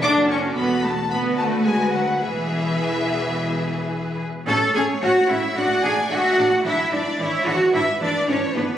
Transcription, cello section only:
X:1
M:4/4
L:1/8
Q:1/4=110
K:Emix
V:1 name="Cello section"
F,,2 E,,2 D,,4 | E,,6- E,, z | A G F E F G F2 | E D E F E D C B, |]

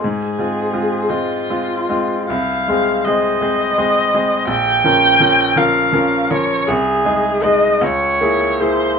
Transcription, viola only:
X:1
M:6/8
L:1/8
Q:3/8=54
K:Cphr
V:1 name="Viola"
A3 F3 | [K:Ab] f2 e4 | g3 f2 d | A2 e d2 c |]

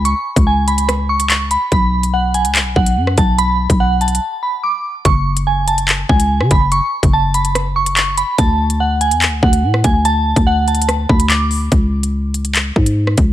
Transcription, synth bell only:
X:1
M:4/4
L:1/8
Q:1/4=144
K:Dlyd
V:1 name="Synth bell"
c'2 g b2 c' c' b | b2 f g z f2 a | b2 f a2 b d'2 | c'2 g a z g2 b |
c'2 a b2 c' c' b | a2 f g z f2 g | a2 f a2 b d'2 | z8 |]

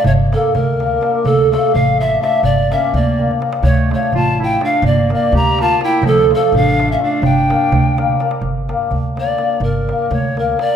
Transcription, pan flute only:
X:1
M:5/8
L:1/16
Q:1/4=125
K:none
V:1 name="Pan flute"
^c2 A2 _B6 | A2 A2 f2 e2 e2 | d2 e2 d4 z2 | ^c2 c2 a2 g2 f2 |
d2 d2 _b2 a2 g2 | A2 A2 f3 e f2 | g8 z2 | z6 d4 |
_B4 ^c2 B2 d2 |]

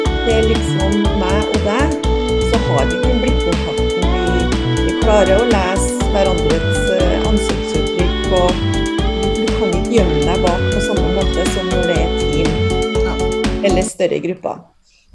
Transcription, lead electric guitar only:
X:1
M:4/4
L:1/8
Q:1/4=121
K:Bm
V:1 name="Lead electric guitar"
F2 E2 A3 z | A2 B2 A2 A2 | F2 E2 F3 z | A2 B2 A2 A2 |
F2 E2 A3 z | A2 B2 A F2 B | A6 z2 |]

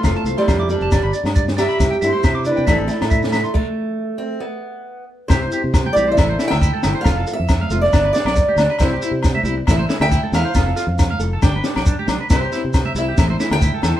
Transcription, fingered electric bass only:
X:1
M:4/4
L:1/16
Q:"Swing 16ths" 1/4=137
K:C
V:1 name="Fingered electric bass" clef=bass
F,,, z C,, z F,,3 F,,, G,,, G,,, z G,,4- G,, | C,, z G,, z C,3 C, A,,, A,,, z A,,4- A,, | z16 | C,,2 z C,3 B,,,2 A,,,2 z D,,2 z G,,, z |
F,,,2 z F,,3 F,,,2 G,,,2 z B,,,2 z D,, z | C,,2 z C,3 C,,2 A,,,2 z D,,2 z E,, z | F,,,2 z F,,3 F,,,2 G,,,2 z B,,,2 z B,,, z | C,,2 z C,3 C,,2 A,,,2 z D,,2 z E,, z |]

